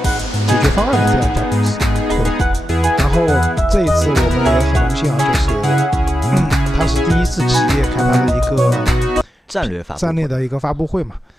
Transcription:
0.04 sub bass G#1, analog synth pad G#3 B3 D#4, clean electric guitar D#4 G#4 B4, analog synth lead F#5, kick, crash, downlifter, shaker
0.19 muted clean electric guitar stroke, closed hi-hat, shaker
0.33 sub bass G#2, muted clean electric guitar stroke, open hi-hat, shaker
0.48 analog polysynth B3 D#4 G#4, clean electric guitar D#4 G#4 B4, analog synth lead G#5, closed hi-hat, shaker
0.63 sub bass G#1, muted clean electric guitar stroke, kick, clap, shaker
0.77 clean electric guitar D#4 G#4 B4, closed hi-hat, shaker
0.92 sub bass G#2, analog polysynth B3 D#4 G#4, analog synth lead F#5, muted clean electric guitar stroke, open hi-hat, shaker
1.07 muted clean electric guitar stroke, closed hi-hat, shaker
1.22 sub bass G#1, analog polysynth B3 D#4 G#4, muted clean electric guitar stroke, kick, shaker
1.36 muted clean electric guitar stroke, closed hi-hat, shaker
1.52 sub bass G#2, open hi-hat, shaker
1.66 muted clean electric guitar stroke, closed hi-hat, shaker
1.81 sub bass G#2, analog polysynth B3 D#4 G#4, muted clean electric guitar stroke, kick, clap, shaker
1.95 muted clean electric guitar stroke, closed hi-hat, shaker
2.10 sub bass D#1, clean electric guitar D#4 G#4 B4, open hi-hat, shaker
2.25 analog polysynth B3 D#4 G#4, muted clean electric guitar stroke, closed hi-hat, shaker
2.39 sub bass E1, analog synth pad E3 E4 G#4 B4, clean electric guitar E4 G#4 B4, analog synth lead F#5, kick, shaker
2.54 muted clean electric guitar stroke, closed hi-hat, shaker
2.69 sub bass E2, analog polysynth B3 E4 G#4, muted clean electric guitar stroke, open hi-hat, shaker
2.83 clean electric guitar E4 G#4 B4, analog synth lead G#5, closed hi-hat, shaker
2.98 sub bass E1, muted clean electric guitar stroke, kick, clap, shaker
3.13 clean electric guitar E4 G#4 B4, closed hi-hat, shaker
3.28 sub bass E2, analog synth lead F#5, muted clean electric guitar stroke, open hi-hat, shaker
3.42 muted clean electric guitar stroke, closed hi-hat, shaker
3.57 sub bass E1, analog synth lead E5, muted clean electric guitar stroke, kick, shaker
3.72 muted clean electric guitar stroke, closed hi-hat, shaker
3.87 sub bass E2, analog synth lead D#5, open hi-hat, shaker
4.01 analog polysynth B3 E4 G#4, muted clean electric guitar stroke, closed hi-hat, shaker
4.16 sub bass E2, analog polysynth B3 E4 A#4, kick, clap, shaker
4.31 muted clean electric guitar stroke, closed hi-hat, shaker
4.45 sub bass C#2, analog synth pad C#3 C#4, analog polysynth C#4 E4 G#4, clean electric guitar E4 G#4 C#5, analog synth lead E5, open hi-hat, shaker
4.60 muted clean electric guitar stroke, closed hi-hat, shaker
4.75 clean electric guitar E4 G#4 C#5, analog synth lead F#5, kick, shaker
4.90 muted clean electric guitar stroke, closed hi-hat, shaker
5.04 sub bass C#3, muted clean electric guitar stroke, open hi-hat, shaker
5.19 analog polysynth C#4 E4 G#4, clean electric guitar E4 G#4 C#5, analog synth lead G#5, closed hi-hat, shaker
5.34 sub bass C#2, muted clean electric guitar stroke, kick, clap, shaker
5.48 clean electric guitar E4 G#4 C#5, closed hi-hat, shaker
5.63 sub bass C#3, analog polysynth C#4 E4 G#4, analog synth lead F#5, muted clean electric guitar stroke, open hi-hat, shaker
5.78 muted clean electric guitar stroke, closed hi-hat, shaker
5.92 sub bass C#2, analog polysynth C#4 E4 G#4, muted clean electric guitar stroke, kick, shaker
6.07 muted clean electric guitar stroke, closed hi-hat, shaker
6.22 sub bass C#3, open hi-hat, shaker
6.37 muted clean electric guitar stroke, closed hi-hat, shaker
6.51 sub bass C#3, analog polysynth C#4 E4 G#4, kick, clap, shaker
6.66 muted clean electric guitar stroke, closed hi-hat, shaker
6.80 sub bass A#1, clean electric guitar E4 G#4 C#5, open hi-hat, shaker
6.95 analog polysynth C#4 E4 G#4, muted clean electric guitar stroke, closed hi-hat, shaker
7.10 sub bass B1, analog synth pad F#3 B3 D#4, clean electric guitar D#4 F#4 B4, analog synth lead F#5, kick, shaker
7.25 muted clean electric guitar stroke, closed hi-hat, shaker
7.39 sub bass B2, analog polysynth B3 D#4 F#4, muted clean electric guitar stroke, open hi-hat, shaker
7.54 clean electric guitar D#4 F#4 B4, analog synth lead G#5, closed hi-hat, shaker
7.69 sub bass B1, kick, clap, shaker
7.83 clean electric guitar D#4 F#4 B4, closed hi-hat, shaker
7.98 sub bass B2, analog synth lead F#5, muted clean electric guitar stroke, open hi-hat, shaker
8.13 muted clean electric guitar stroke, clap, closed hi-hat, shaker
8.28 sub bass B1, analog synth lead D#5, muted clean electric guitar stroke, kick, shaker
8.42 muted clean electric guitar stroke, closed hi-hat, shaker
8.57 sub bass B2, analog synth lead C#5, open hi-hat, shaker
8.72 analog polysynth B3 D#4 F#4, muted clean electric guitar stroke, closed hi-hat, shaker
8.86 sub bass B2, analog polysynth B3 D#4 F#4, kick, clap, shaker
9.01 muted clean electric guitar stroke, closed hi-hat, shaker
9.16 sub bass F#1, clean electric guitar D#4 F#4 B4, analog synth lead D#5, open hi-hat, shaker

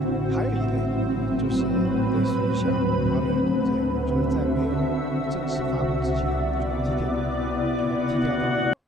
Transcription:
Already playing: double bass section A1, ambient pad A2 F#3 C4 E4 F#4
0.38 ambient pad B4
2.47 double bass section D2, ambient pad D3
3.41 ambient pad E5
3.55 ambient pad F#4
5.16 double bass section C2, ambient pad C3
5.47 ambient pad D5
5.70 ambient pad B3 E4
7.86 double bass section D2, ambient pad D3, synth texture F#4 F#5

